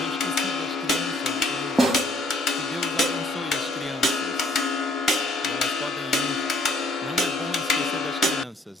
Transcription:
0.20 ride
0.37 ride
0.89 hi-hat pedal, ride
1.26 ride
1.42 ride
1.79 snare
1.94 hi-hat pedal, ride
2.30 ride
2.47 ride
2.83 ride
2.99 hi-hat pedal, ride
3.51 ride
4.03 hi-hat pedal, ride
4.39 ride
4.56 ride
5.08 hi-hat pedal, ride
5.44 ride
5.61 ride
6.13 hi-hat pedal, ride
6.50 ride
6.65 ride
7.18 hi-hat pedal, ride
7.54 ride
7.70 ride
8.22 hi-hat pedal, ride

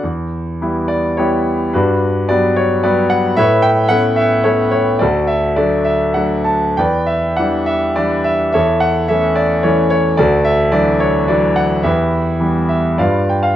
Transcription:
0.03 E2
0.61 G3 B3 E4
0.88 D5
1.17 G3 B3 E4 G4 C#5
1.73 G2 D4 F#4 B4
2.29 F#3 G3 B3 D5
2.56 C#5
2.84 F#3 G3 B3 D5
3.10 F#5
3.37 A2 B4 C#5 E5
3.62 G5
3.88 A3 B3 C#4 F#5
4.16 E5
4.44 A3 B3 C#4 C#5
4.71 C#5
4.99 D2 F#4 A4 D5
5.27 E5
5.56 F#3 A3 D4 D5
5.84 E5
6.14 F#3 A3 D4 F#5
6.44 A5
6.77 E2 B4 D5 G5
7.06 E5
7.37 E3 G3 D4 F#5
7.66 E5
7.96 E3 G3 D4 D5
8.24 E5
8.52 E2 A4 C#5 E5
8.80 F#5
9.08 E3 A3 C#4 E5
9.35 D5
9.63 E3 A3 C#4 C#5
9.90 C#5
10.17 D2 F#4 A4 D5
10.44 E5
10.72 E3 F#3 D4 D5
11.00 C#5
11.28 E3 F#3 D4 D5
11.56 F#5
11.83 E2 G4 B4 E5
12.40 E3 G3 B3
12.69 E5
12.98 G2 F4 B4 D5 F5
13.29 G5
13.43 F5

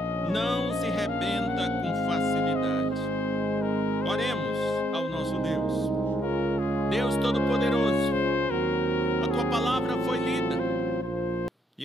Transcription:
Already playing: A#1 F3 C#4 D#5
0.29 C#5
0.67 A#3 C#4 D#5
1.08 F5
1.48 F#5
1.83 G#1 G#3 C4 F5
2.56 D#5
2.91 G#3 C5
3.62 A#4
4.02 C5
5.10 C2 G#3 C4 D#4
5.48 A#3
5.87 C4
6.22 C#2 C#4 F4 A#4
6.59 G#4
6.96 A#4
7.34 F4 C5
7.73 C#5
8.12 C5
8.50 D#2 F#3 C4 F#4 A#4
9.31 G#4
9.70 A1 F4 A4
10.59 C5
11.02 A#1 F3 A#3 F4 C5

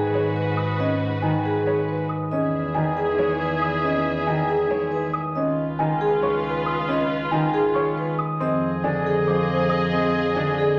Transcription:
Already playing: G#2 D#3 G#3 F#4 G#4 B4
0.14 G#3 C#5
0.36 B4
0.57 D#6
0.79 C#4 D#5
1.22 D#3 D#4 G#5
1.45 G#4
1.66 G#3 C#5
1.89 B4
2.09 D#6
2.31 E2 C#4 G#4 D#5 E5
2.74 D#3 D#4 G#5
2.97 G#4
3.18 G#3 C#5
3.41 B4
3.62 D#6
3.84 C#4 D#5
4.27 D#3 D#4 G#5
4.49 G#4
4.70 G#3 C#5
4.92 B4
5.14 D#6
5.36 C#2 C#4 F4 B4 D#5
5.79 D#3 D#4 G#5
6.01 G#4
6.22 G#3 C#5 C#6
6.44 B4
6.66 D#6
6.88 C#4 D#5
7.31 D#3 D#4 G#5
7.54 G#4
7.75 G#3 C#5 C#6
7.98 B4
8.19 D#6
8.40 F2 C4 G#4 D#5
8.84 D3 D4 G#5
9.06 G#4
9.27 F3 C5 D6
9.50 C5
9.70 D#6
9.93 C4 D#5
10.35 D3 D4 G#5
10.58 G#4

